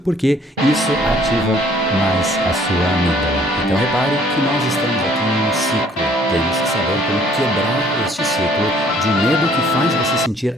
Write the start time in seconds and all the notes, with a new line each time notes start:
0.58 A2 E3 A3 C4 E4
0.72 A3 C4 E4
0.85 E3 A3 C4
0.89 E4
1.13 A2 E3 A3 C4 E4
1.28 A3 C4 E4
1.41 muted overdriven electric guitar stroke
1.54 A3 C4 E4
1.95 E3 A3 C4 E4
2.23 A2 E3 A3 C4 E4
2.37 A3 C4 E4
2.51 G2 D3 G3 B3 D4
2.64 G3 B3 D4
2.78 G2 D3 G3 B3
2.82 D4
2.93 G3 B3 D4
3.07 D3 G3 B3 D4
3.34 G2 D3 G3 B3 D4
3.48 B3 D4
3.52 G3
3.63 muted overdriven electric guitar stroke
3.75 G3 B3 D4
4.18 D3 G3 B3 D4
4.45 G2 D3 G3 B3 D4
4.59 G3 B3 D4
4.73 D3 G3 B3 D4
4.86 G3 B3 D4
5.00 C3 G3 C4 E4
5.13 G3 C4 E4
5.27 C3 G3 C4 E4
5.54 C3 G3 C4 E4
5.68 G3 C4 E4
5.83 muted overdriven electric guitar stroke
5.96 C4 E4
6.00 G3
6.37 C3 G3 C4 E4
6.66 C3 G3 C4 E4
6.80 G3 C4 E4
6.93 D3 F3 A3 D4
7.07 F3 A3 D4
7.22 D3 F3 A3 D4
7.35 F3 A3 D4
7.49 D3 F3 A3 D4
7.77 D3 F3 A3 D4
7.91 F3 A3 D4
8.06 muted overdriven electric guitar stroke
8.19 F3 A3 D4
8.60 D3 F3 A3
8.64 D4
8.88 D3 F3 A3 D4 E5
9.02 F3 A3 D4
9.14 D3 F3 A3 D4 F5
9.28 F3 A3 D4
9.42 A2 E3 A3 C4 E4 A4 E5
9.98 A2 E3 A3 C4 E4 A4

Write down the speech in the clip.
porque isso ativa mais a sua amígdala. Então repare que nós estamos aqui em um ciclo. Temos que saber como quebrar este ciclo de um medo que faz você sentir